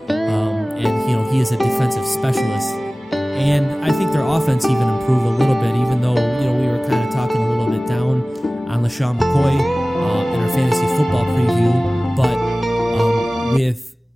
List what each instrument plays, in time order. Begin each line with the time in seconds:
Already playing: string section G3
0.07 string section A2 C4 A4, felt piano A2, clean electric guitar E4
0.67 clean electric guitar D4
0.84 felt piano G3 A3 C4, clean electric guitar A4
1.60 felt piano G3 A3 C4, clean electric guitar G4
2.35 felt piano G3 A3 C4, clean electric guitar G4
3.11 string section G2 D4, felt piano G2, clean electric guitar D4
3.87 felt piano G3 A3 D4, clean electric guitar A4
4.63 felt piano G3 A3 D4, clean electric guitar G4
5.39 felt piano G3 A3 D4, clean electric guitar G4
6.15 felt piano D2, clean electric guitar D4
6.91 felt piano G3 A3 D4, clean electric guitar A4
7.30 clean electric guitar A4
7.67 felt piano G3 A3 D4
8.43 felt piano G3 A3 D4
9.18 fingered electric bass F1, felt piano F3, string section C4 A4 F5 A5, clean electric guitar A4
9.38 felt piano C4
9.57 felt piano F3, clean electric guitar B4
9.76 felt piano C4
9.95 felt piano F3
10.14 felt piano C4
10.34 felt piano F3
10.39 clean electric guitar A4
10.53 felt piano C4
10.72 felt piano F3, clean electric guitar A4
10.90 felt piano C4
11.08 fingered electric bass G1, felt piano F3
11.28 felt piano C4
11.47 felt piano F3, clean electric guitar F4
11.65 felt piano C4
11.84 fingered electric bass G1, felt piano F3
12.04 felt piano C4
12.22 fingered electric bass A#1, felt piano A#3, string section A#3 D5 F5 D6, clean electric guitar A4
12.41 felt piano F4
12.61 felt piano A#3, clean electric guitar A#4
12.79 felt piano F4
12.98 felt piano A#3, clean electric guitar A#4
13.17 felt piano F4
13.36 fingered electric bass F2, felt piano A#3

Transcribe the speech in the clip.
um, and you know he is a defensive specialist. And I think their offense even improved a little bit, even though you know we were kind of talking a little bit down on LeSean McCoy um, in our fantasy football preview. But um, with